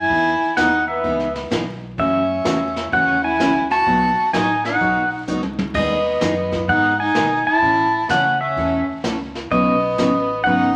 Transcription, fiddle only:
Already playing: E4
0.58 D#4
0.89 B3
1.99 C#4
2.93 C#4
3.23 E4
3.70 F#4
4.34 D#4
4.65 D#4
5.76 B3
6.70 D#4
7.00 D#4
7.48 E4
8.09 C#4
8.41 C#4
9.51 B3
10.45 D#4

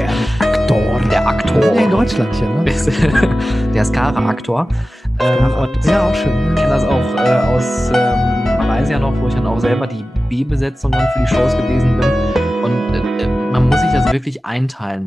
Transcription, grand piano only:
0.42 D#5
1.10 E5
1.62 C#5
1.78 B4
5.20 C5
5.88 D#5
6.57 D#5
7.17 F#5
7.26 E5
7.94 F#5
8.46 E5
10.93 F#5
10.99 E5
11.34 D#5
12.02 C#5
12.36 B4
13.72 F#5
14.07 E5

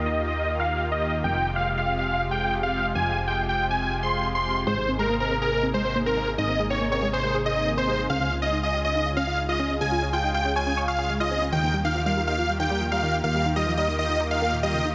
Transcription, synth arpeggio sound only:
4.67 G#3
4.77 G#2
4.88 C4
4.99 G#3
5.10 A#3
5.20 C4
5.31 C4
5.42 G#4
5.52 A#3
5.63 C4
5.74 G#3
5.85 C4
5.95 A#3
6.06 C4
6.17 G#3
6.27 G#3
6.38 D#4
6.49 C4
6.59 G#3
6.70 C4
6.81 A#3
6.92 C4
7.02 G#3
7.13 G#4
7.24 G#3
7.34 G#4
7.45 G#4
7.56 D#4
7.67 D#3
7.77 C4
7.88 G3
7.99 G#3
8.09 C#4
8.20 C#3
8.31 F4
8.42 C#4
8.52 D#4
8.63 F4
8.74 G4
8.84 C#5
8.95 D#4
9.06 F4
9.17 C#4
9.27 F4
9.38 D#4
9.49 F4
9.59 C#4
9.70 C#4
9.81 G#4
9.92 F4
10.02 C#4
10.13 F4
10.24 D#4
10.34 F4
10.45 C#4
10.56 C#5
10.67 C#4
10.77 C#5
10.88 C#5
10.99 G#4
11.09 G#3
11.20 F4
11.31 C4
11.42 C#4
11.52 D#3
11.63 D#2
11.74 G3
11.84 D#3
11.95 F3
12.06 G3
12.17 G3
12.27 D#4
12.38 F3
12.49 G3
12.60 D#3
12.70 G3
12.81 F3
12.92 G3
13.03 D#3
13.13 D#3
13.24 A#3
13.35 G3
13.45 D#3
13.56 G3
13.67 F3
13.77 G3
13.88 D#3
13.99 D#4
14.10 D#3
14.20 D#4
14.31 D#4
14.42 A#3
14.52 A#2
14.63 G3
14.74 C#3
14.85 D#3

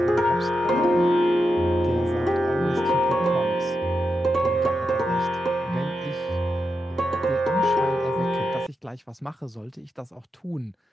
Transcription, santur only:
Already playing: F4 A#4 C5
0.08 G#4
0.17 A#4
0.64 G#3
0.69 A#3 C4 C5
0.76 C#4 D#4
0.83 F4
2.27 G4
2.77 A#4
2.89 C5
3.11 C#5
3.26 C5
4.25 C5
4.34 C#5
4.45 C5
4.65 C#5
4.89 C5
4.99 A#4
5.45 C5
6.98 C#5
7.13 C#5
7.23 C5
7.46 A#4
7.63 G#4
7.77 G4

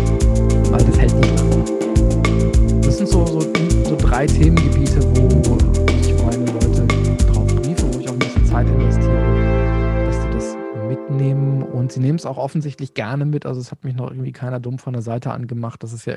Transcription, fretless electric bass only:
Already playing: A1
0.22 A1
0.66 G1
0.80 A1
0.94 A1
1.96 A1
2.54 A1
3.12 A1
3.70 A1
4.00 E1
4.28 E1
4.87 E1
5.30 D2
5.45 E1
5.60 E1
6.62 G1
7.20 G1
8.36 A1

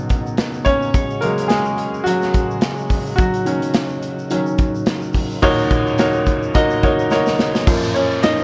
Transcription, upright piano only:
Already playing: B2 D#3 F#3 D#4 D#5
0.65 C#4 C#5
1.21 C#3 F#3 G#3 A#3 A#4
1.48 G#3 G#4
2.04 F#3 F#4
3.16 F#3 F#4
3.45 D#3 F#3 C#4
4.30 D#3 F#3 C#4
5.42 D#2 A#2 D#4 F#4 A#4 C#5
5.99 D#4 F#4 A#4 C#5
6.54 D#4 F#4 A#4 D#5
6.83 D#4 F#4 A#4 C#5
7.11 D#4 F#4 A#4 C#5
7.67 F#2 F3 A#3
7.94 C#4 C#5
8.23 D#4 D#5

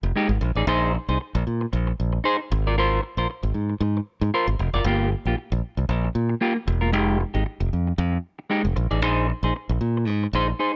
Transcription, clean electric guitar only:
0.04 muted clean electric guitar stroke
0.16 G#3 D#4 G4
0.30 muted clean electric guitar stroke
0.42 muted clean electric guitar stroke
0.56 D#4 G#4 D5
0.68 D#4 G#4 C5
0.95 muted clean electric guitar stroke
1.09 D#4 G#4 C5
1.20 muted clean electric guitar stroke
1.35 muted clean electric guitar stroke
1.61 muted clean electric guitar stroke
1.73 muted clean electric guitar stroke
1.87 muted clean electric guitar stroke
2.13 muted clean electric guitar stroke
2.24 D#4 G#4 C5
2.39 muted clean electric guitar stroke
2.51 muted clean electric guitar stroke
2.67 F4 A#4 D5
2.78 F4 A#4 C5
3.02 muted clean electric guitar stroke
3.18 F4 A#4 C5
3.30 muted clean electric guitar stroke
3.43 muted clean electric guitar stroke
3.70 muted clean electric guitar stroke
3.81 muted clean electric guitar stroke
3.97 muted clean electric guitar stroke
4.23 muted clean electric guitar stroke
4.34 F4 A#4 C5
4.49 muted clean electric guitar stroke
4.59 muted clean electric guitar stroke
4.74 F4 A#4 D5
4.86 A#3 F4 G4
5.11 muted clean electric guitar stroke
5.27 A#3 F4 G4
5.37 muted clean electric guitar stroke
5.52 muted clean electric guitar stroke
5.79 muted clean electric guitar stroke
5.90 muted clean electric guitar stroke
6.05 muted clean electric guitar stroke
6.29 muted clean electric guitar stroke
6.41 A#3 F4 G4
6.56 muted clean electric guitar stroke
6.67 muted clean electric guitar stroke
6.81 A#3 F4 A#4
6.92 G#3 D#4 G4
7.20 muted clean electric guitar stroke
7.34 G#3 D#4 G4
7.46 muted clean electric guitar stroke
7.60 muted clean electric guitar stroke
7.87 muted clean electric guitar stroke
7.98 muted clean electric guitar stroke
8.12 muted clean electric guitar stroke
8.39 muted clean electric guitar stroke
8.50 G#3 D#4 G4
8.64 muted clean electric guitar stroke
8.76 muted clean electric guitar stroke
8.91 D#4 G#4 D5
9.03 D#4 G#4 C5
9.29 muted clean electric guitar stroke
9.44 D#4 G#4 C5
9.56 muted clean electric guitar stroke
9.71 muted clean electric guitar stroke
9.97 muted clean electric guitar stroke
10.10 muted clean electric guitar stroke
10.24 muted clean electric guitar stroke
10.35 D#4 G#4 C5
10.59 D#4 G#4 C5

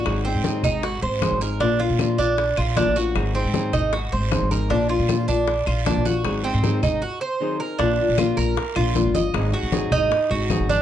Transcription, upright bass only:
0.05 G#1
0.35 G#2
0.64 G#1
1.02 G#1
1.31 G#1
1.60 A#1
1.90 A#2
2.19 A#1
2.58 A#1
2.87 A1
3.15 G#1
3.45 G#2
3.74 G#1
4.13 G#1
4.41 G#1
4.71 A#1
4.99 A#2
5.28 A#1
5.67 A#1
5.96 A#1
6.25 G#1
6.54 G#2
6.83 G#1
7.79 A#1
8.09 A#1
8.37 A#1
8.76 A#1
9.05 G1
9.34 G#1
9.63 G#1
9.92 G#1
10.30 G#1
10.59 G#1

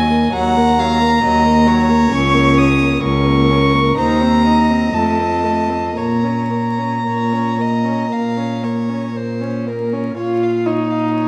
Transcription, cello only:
Already playing: D#2
0.33 D#2
1.24 D#2
2.12 C#2
3.03 C#2
3.97 D#2
4.93 F2
5.98 A#2
7.06 A#2
8.13 A#2
9.17 A#2
10.19 A#2

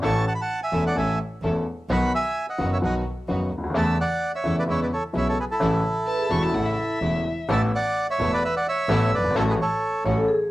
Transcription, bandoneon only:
0.04 A5 C#6
0.27 F#5 A5
0.35 B5
0.41 F#5 A5
0.63 E5 G#5
0.87 D5 F#5
0.98 E5 G#5
1.92 F#5 B5
2.15 E5 G#5
2.50 D#5 F#5
2.73 C#5 E5
2.85 D#5 F#5
3.77 E5 A5
4.01 D5 F#5
4.35 C#5 E5
4.59 B4 D5
4.70 C#5 E5
4.83 B4 D5
4.93 A4 C#5
5.17 C#5 E5
5.29 A4 C#5
5.40 G#4 B4
5.51 E4 A4
7.52 E5 A5
7.75 D5 F#5
8.10 C#5 E5
8.33 B4 D5
8.45 B4 E5
8.57 D5 F#5
8.69 C#5 E5
9.15 B4 D5
9.38 A4 C#5
9.49 G#4 B4
9.61 A4 C#5

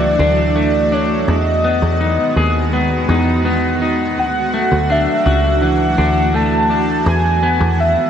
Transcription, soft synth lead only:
Already playing: D5
0.94 C#5
1.29 D#5
4.19 F#5
4.92 E5
5.64 F#5
6.36 A5
7.08 G#5
7.80 E5

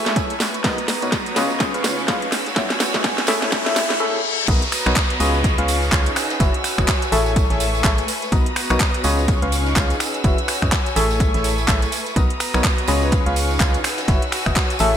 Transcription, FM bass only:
4.48 B1
4.86 B1
5.20 C#2
5.58 C#2
5.92 C#2
6.40 F#1
6.78 F#1
7.12 A1
7.50 A1
7.84 A1
8.32 B1
8.70 B1
9.04 C#2
9.42 C#2
9.76 C#2
10.24 F#1
10.62 F#2
10.96 A1
11.34 A1
11.68 A1
12.16 B1
12.54 B1
12.88 C#2
13.26 C#2
13.60 C#2
14.08 F#1
14.46 F#1
14.80 A1

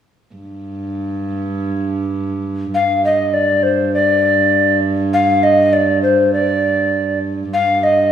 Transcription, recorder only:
2.74 F5
3.05 D#5
3.34 D5
3.63 C5
3.94 D5
5.13 F5
5.43 D#5
5.73 D5
6.03 C5
6.33 D5
7.53 F5
7.83 D#5

